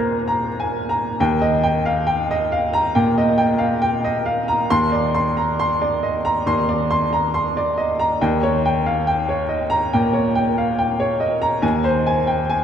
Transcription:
Already playing: A#2 A#4 C5 G#5 A#5 G#6 A#6 C7
0.28 A#5
0.60 G#5
0.89 A#5
1.20 D#2 G5
1.42 D#5
1.64 G5
1.86 F5
2.07 G5
2.31 D#5
2.52 F5
2.74 A#5
2.95 A#2 G5
3.18 D#5
3.38 G5
3.58 F5
3.82 G5
4.04 D#5
4.26 F5
4.48 A#5
4.70 D#2 C6
4.92 D5
5.14 C6
5.37 A#5
5.59 C6
5.82 D5
6.03 D#5
6.25 A#5
6.46 D#2 C6
6.69 D5
6.91 C6
7.13 A#5
7.34 C6
7.57 D5
7.77 D#5
8.00 A#5
8.21 D#2 G5
8.43 C#5
8.66 G5
8.86 F5
9.07 G5
9.29 C#5
9.49 D#5
9.70 A#5
9.93 A#2 G5
10.13 C#5
10.35 G5
10.58 F5
10.79 G5
11.00 C#5
11.20 D#5
11.42 A#5
11.62 D#2 G#5
11.84 C5
12.07 G#5
12.27 G5
12.50 G#5

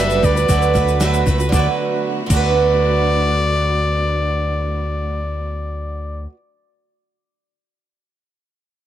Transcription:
Already playing: F#1 G3 D4 F#4 A4 B4
0.00 F#4 B4 E5
0.10 shaker
0.22 D2 G3 D4 F#4 B4 D5, kick, shaker
0.35 D4 F#4 B4, shaker
0.48 D2 D3 F#3 A3 B3 E4 F#4 B4, kick, shaker
0.62 shaker
0.74 F#3 A3 F#4 B4, kick, snare, shaker
0.88 shaker
1.00 D3 F#3 A3 F#4 B4, snare, shaker
1.14 shaker
1.26 C#2 F#3 A3 F#4 B4, kick, shaker
1.38 A3 F#4 B4, shaker
1.49 D2 D3 F#3 A3 B3 E4 F#4, kick, snare
1.53 A3 D5, shaker
1.57 F#4 B4
2.26 D2 D3 F#3, kick, crash, shaker
2.31 A3 F#4 D5
2.37 B4

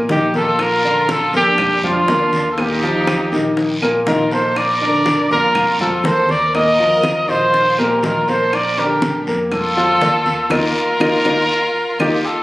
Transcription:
0.09 A#1 D#3 D#4 G4 D#5, high bongo, low bongo, high conga, short guiro
0.34 A#3 F4 A4 A#4 A#5, high bongo, high conga, short guiro
0.59 F4 A#4, high bongo, high conga, long guiro, claves
0.84 D3 D4 D5, high conga
1.09 F4 A4, high bongo, high conga, short guiro
1.33 F2 A#3 D4 G4 A#4 A#5, high conga, short guiro
1.58 high bongo, high conga, low conga, long guiro, claves
1.83 F3 D4 F4 F5, high conga, low conga
2.08 D#2 A#3 A#4 A#5, high bongo, low bongo, high conga, short guiro
2.33 high conga, short guiro
2.51 F4 A4
2.58 A#2 A#3 D#4 G4 A#4, high bongo, high conga, long guiro, claves
2.82 F3 F4 F5, high bongo, high conga
3.07 high bongo, high conga, short guiro, claves
3.32 A#1 D#3 D#4 D#5, high conga, short guiro
3.57 high bongo, high conga, long guiro
3.82 A#2 A#3 A#4, high bongo, high conga, claves
4.07 A#1 D#3 D#4 F4 A#4 D#5, high bongo, low bongo, high conga, short guiro
4.31 A#3 A4 A#4 C5 A#5, high bongo, short guiro
4.56 A#4 D5, high bongo, high conga, long guiro, claves
4.81 D3 D4 D5, high conga
5.06 high bongo, high conga, short guiro
5.30 F2 A#3 F4 A#4 A#5, high conga, short guiro
5.55 high bongo, high conga, low conga, long guiro, claves
5.80 F3 F4 A4 F5, high conga, low conga
6.04 D#2 A#3 A4 A#4 C5 A#5, high bongo, low bongo, high conga, short guiro
6.29 A#4 D5, high conga, short guiro
6.54 A#2 A#3 A#4 D#5, high bongo, high conga, long guiro, claves
6.79 F3 F4 F5, high bongo, high conga
7.04 high bongo, high conga, short guiro, claves
7.28 A#1 D#3 D#4 F4 C5 D#5, high conga, short guiro
7.53 high bongo, high conga, long guiro
7.78 A#2 A#3 G4 A#4, high bongo, high conga, claves
8.03 A#1 D#3 D#4 F4 A#4 D#5, high bongo, low bongo, high conga, short guiro
8.28 A#3 A4 A#4 C5 A#5, high bongo, short guiro
8.53 A#4 D5, high bongo, high conga, long guiro, claves
8.78 D3 D4 G4 A#4 D5, high conga
9.02 high bongo, high conga, short guiro
9.27 F2 A#3 A#4 A#5, high conga, short guiro
9.52 F4 A4, high bongo, high conga, low conga, long guiro, claves
9.76 F3 F4 F5, high conga
10.01 D#2 A#3 D5 A5, high bongo, low bongo, high conga, short guiro
10.26 high conga, short guiro
10.50 D#2 A#3 D#4 F4 A#4, high bongo, high conga, long guiro, claves
11.00 D#2 A#3 D#4 F4, high bongo, high conga, long guiro, claves
11.25 D#2 A#3 D#4 F4, high bongo, high conga, long guiro, claves
12.00 D#2 A#3 D#4 F4 G4, high bongo, high conga, long guiro, claves
12.26 F4 A4

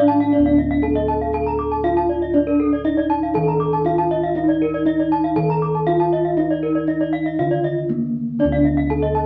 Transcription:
Already playing: A2 D#3 D4
0.08 A5
0.20 F5
0.32 D4 D5
0.38 D2
0.46 F5
0.58 D#5
0.71 F5
0.82 D#4 A4 A5
0.96 D#5
1.08 A5
1.21 F5
1.33 A4 A5
1.47 A#5
1.59 D6
1.72 A5
1.84 D#4 F4 F5
1.97 A5
2.09 D5
2.22 D#5
2.34 D4 D5
2.47 A#4
2.60 A4
2.73 D5
2.85 D#4 D#5
2.97 D5
3.10 A5
3.23 F5
3.34 D#3 A4 A5
3.48 A#5
3.60 D6
3.73 A5
3.85 D#4 F4 F5
3.98 A5
4.11 D#5
4.24 F5
4.35 D#4 D#5
4.48 D5
4.62 A#4
4.74 D5
4.86 D#4 D#5
5.00 D5
5.12 A5
5.24 F5
5.36 D#3 A4 A5
5.50 A#5
5.62 D6
5.75 A5
5.87 D#4 F4 F5
6.00 A5
6.13 D#5
6.25 F5
6.37 D#4 D#5
6.51 D5
6.63 A#4
6.75 D5
6.87 D#4 D#5
7.01 D5
7.13 F5
7.26 D#5
7.39 D3 F4 F5
7.51 D5
7.64 D#5
7.89 A#3 D#4
8.39 D3 D4 D5
8.44 D2
8.52 F5
8.65 D#5
8.77 F5
8.90 D#4 A4 A5
9.03 D#5
9.15 A5

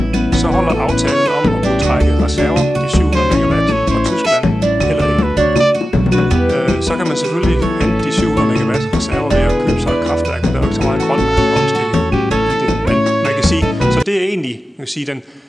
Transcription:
Already playing: A1 E3 B3 C#4 E4
0.13 B3 C#4 E4, high bongo, high conga, claves, maracas
0.32 A1 E3 B3 C#4 E4, high bongo, maracas
0.51 A1 C#5, high conga, maracas
0.69 E3 B3 C#4 E4 A4, high bongo, high conga, claves, maracas
0.74 A4
0.88 A1 B3 C#4 E4 B4, high conga, maracas
1.07 high bongo, high conga, maracas
1.12 C#5
1.25 A4 B4, muted nylon-string guitar stroke, high conga, claves, maracas
1.44 A1 E3 B3 C#4 E4 A4, high bongo, low bongo, high conga, maracas
1.62 B3 C#4 D4 E4 G4, high conga, maracas
1.81 D2 D3 A3 D4 F#4, high bongo, claves, maracas
1.86 F#4
2.00 D2 A4, high bongo, high conga, maracas
2.19 D3 A3 D4 F#4, high bongo, high conga, maracas
2.37 D2 A3 D4 F#4, high conga, maracas
2.56 high bongo, high conga, low conga, claves, maracas
2.75 F#4, muted nylon-string guitar stroke, high bongo, high conga, low conga, maracas
2.93 D2 D3 A3 D4 F#4, high bongo, low bongo, high conga, maracas
3.12 A3 C#4 D4 F#4 C5, high bongo, high conga, claves, maracas
3.31 A1 E3 A3 C#4 E4, high bongo, high conga, maracas
3.35 C#5
3.50 A1 D5, high conga, maracas
3.68 E3 A3 C#4 E4 A4, high bongo, high conga, claves, maracas
3.72 C#5
3.87 A1 A3 C#4 E4 C5 C#5, high conga, maracas
4.06 B4, high bongo, high conga, maracas
4.24 A4 E5, muted nylon-string guitar stroke, high conga, claves, maracas
4.43 A1 E3 A3 C#4 E4, high bongo, low bongo, high conga, maracas
4.62 A3 C#4 D4 E4, high conga, maracas
4.80 D2 D3 A3 D4 F#4, high bongo, high conga, claves, maracas
4.99 D2 A4 D5, high bongo, high conga, maracas
5.18 D3 A3 D4 F#4, high bongo, high conga, maracas
5.22 B4
5.37 D2 A3 D4 F#4 C#5, high conga, maracas
5.56 high bongo, high conga, low conga, claves, maracas
5.60 D5
5.74 F#4, muted nylon-string guitar stroke, high conga, maracas
5.81 high bongo
5.93 B1 D3 A3 D4 F#4, low bongo, high conga, maracas
6.06 low bongo
6.11 A3 B3 D4 F#4, high conga, claves, maracas
6.18 low bongo
6.30 E2 B2 E3 G3 B3 E4 G4, high bongo, maracas
6.49 G4, high conga, maracas
6.68 E2 E3 G3 B3 E4, high bongo, high conga, claves, maracas
6.86 E3 G3 B3 E4 B4, high conga, maracas
7.05 high bongo, high conga, maracas
7.24 G4, muted nylon-string guitar stroke, high conga, claves, maracas
7.42 B1 E3 G3 B3 E4, high bongo, low bongo, high conga, maracas
7.61 E3 G3 B3 E4 A4 C#5, high conga, maracas
7.80 A1 E3 A3 C#4 E4, high bongo, claves, maracas
7.99 A4, high conga
8.17 A1 E3 A3 C#4 E4, high bongo, high conga, maracas
8.36 A2 A3 C#4 E4 C#5, high bongo, high conga, maracas
8.55 high bongo, high conga, low conga, claves, maracas
8.74 A4, muted nylon-string guitar stroke, high bongo, high conga, low conga, maracas
8.92 E2 E3 A3 C#4 E4 C#5, high bongo, low bongo, high conga, maracas
9.12 A2 A3 C#4 E4 F#4, high bongo, claves, maracas
9.30 E1 B2 D3 G#3 B3 D4 E4 G#4, high bongo, high conga, maracas
9.49 B4, high conga, maracas
9.67 E1 D3 G#3 B3 E4, high bongo, high conga, claves, maracas
9.87 E2 D3 G#3 B3 E4 B4 D5, maracas
10.06 high bongo, high conga, maracas
10.24 B4, muted nylon-string guitar stroke, high conga, claves, maracas
10.43 B1 D3 G#3 B3 E4, high bongo, low bongo, high conga, maracas
10.61 G#1 D3 G#3 B3 E4 A4 C#5, high conga, maracas
10.81 A1 E3 A3 C#4 F#4, high bongo, claves, maracas
11.00 F#4, high conga, maracas
11.18 A1 E3 A3 C#4 F#4, high bongo, high conga, maracas
11.37 A2 A3 C#4 F#4 C#5, high bongo, high conga, maracas
11.56 high bongo, high conga, low conga, claves, maracas
11.75 F#4, muted nylon-string guitar stroke, high bongo, high conga
11.93 E2 E3 A3 C#4 F#4 C#5, high bongo, low bongo, high conga, maracas
12.12 A2 A3 C#4 F#4 G4, high bongo, high conga, claves, maracas
12.31 A1 E3 A3 C#4 E4 A4, high bongo, maracas
12.50 A4, high conga, maracas
12.68 A1 E3 A3 C#4 E4, high bongo, high conga, claves, maracas
12.86 A2 A3 C#4 E4 C#5, high conga, maracas
13.06 high bongo, high conga, maracas
13.24 A4, muted nylon-string guitar stroke, high conga, claves, maracas
13.43 E2 E3 A3 C#4 E4, high bongo, low bongo, high conga, maracas
13.62 A2 A3 C#4 E4 A4 D#5, high conga, maracas
13.80 B1 B2 D#3 A3 B3 F#4 B4, high bongo, high conga, claves, maracas

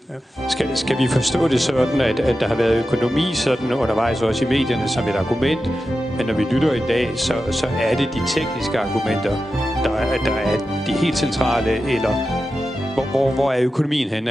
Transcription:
0.36 C2 C4 E4 G4 C5 G5
0.61 C2 C4 E4 G4 C5 E5
0.84 C2 C4 E4 G4 C5 A5
1.07 C2 C4 E4 G4 C5
1.30 E1 E2 C4 E4 G4 C5 G5
1.52 E1 E2 C4 E4 G4 C5 E5
1.75 E1 E2 C4 E4 G4 C5 D5
1.99 E1 E2 C4 E4 G4 C5
2.21 D2 D4 F4 G4 B4 D5
2.45 D2 D4 F4 G4 B4
2.67 D2 D4 F4 G4 B4
2.90 D2 D4 F4 G4 B4
3.12 D2 D4 F4 G4 B4
3.35 D2 D4 F4 G4 B4
3.58 D2 D4 F4 G4 B4
3.81 D2 D4 F4 G4 B4
4.04 E1 E2 C4 E4 G4 C5 E5
4.28 E1 E2 C4 E4 G4 C5
4.51 E1 E2 C4 E4 G4 C5 G5
4.74 E1 E2 C4 E4 G4 C5
4.96 F1 F2 C4 A4 C5 F5
5.18 F1 F2 C4 A4 C5 D5
5.41 F1 F2 C4 A4 C5
5.63 F1 F2 C4 A4 B4 C5
5.86 E1 E2 C4 G4 C5
6.09 E1 E2 C4 G4 C5
6.31 E1 E2 C4 G4 C5
6.54 E1 E2 C4 G4 C5
6.77 E1 E2 C4 G4 C5
7.00 E1 E2 C4 G4 C5
7.23 E1 E2 C4 G4 C5
7.46 E1 E2 C4 G4 C5
7.69 F1 F2 C4 F4 A4 C5 A5
7.92 F1 F2 C4 F4 A4 C5 F5
8.15 F1 F2 C4 F4 A4 C5 C6
8.37 F1 F2 C4 F4 A4 C5
8.60 G1 G2 G3 D4 G4 D5 B5
8.83 G1 G2 G3 D4 G4 D5 G5
9.06 G1 G2 G3 D4 G4 D5 F5
9.30 G1 G2 G3 D4 G4 D5 G5
9.53 C2 C3 G3 E4 G4 C5 A5
9.75 C2 C3 G3 E4 G4 C5 G5
9.98 C2 C3 G3 E4 G4 C5 C6
10.21 C2 C3 G3 E4 G4 C5
10.44 G1 G2 G3 D4 G4 D5 B5
10.67 G1 G2 G3 D4 G4 D5 G5
10.89 G1 G2 G3 D4 G4 D5 F5
11.13 G1 G2 G3 D4 G4 D5 G5
11.36 C2 C3 G3 C4 E4 E5 G5
11.59 C2 C3 G3 C4 E4 E5
11.82 C2 C3 G3 C4 E4 E5 A5
12.05 C2 C3 G3 C4 E4 E5
12.28 F1 F2 A3 C4 F4 C5 G5
12.51 F1 F2 A3 C4 F4 C5 F5
12.75 G1 G2 G3 B3 F4 G4 E5
12.99 G1 G2 G3 B3 F4 G4 D5
13.23 C2 C3 G3 C4 E4 G4 C5

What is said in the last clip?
Ja. Skal, skal vi forstå det sådan, at, at der har været økonomi sådan undervejs også i medierne som et argument, men når vi lytter i dag, så, så er det de tekniske argumenter, der, der er de helt centrale, eller hvor, hvor, hvor er økonomien henne?